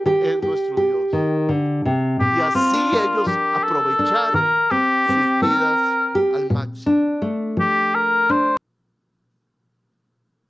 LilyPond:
<<
  \new Staff \with { instrumentName = "Cor anglais" } { \time 6/8 \key bes \major \tempo 4. = 56 r2. | g'8 f'4 g'8 a'4 | bes'8 g'4 bes'4 r8 | r4. g'8 bes'8 c''8 | }
  \new Staff \with { instrumentName = "Nylon-string guitar" } { \time 6/8 \key bes \major << { g'8 g'8 g'2 | r8 c'16 d'16 bes4. d'8 | r8 c'8 c'4. g'8 | r8 d'8 a4. d'8 | } \\ { ees4 r8 ees8 d8 c8 | bes,4 r8 f4 r8 | ees4 r8 bes4 r8 | bes,4 r8 f4 r8 | } >> }
>>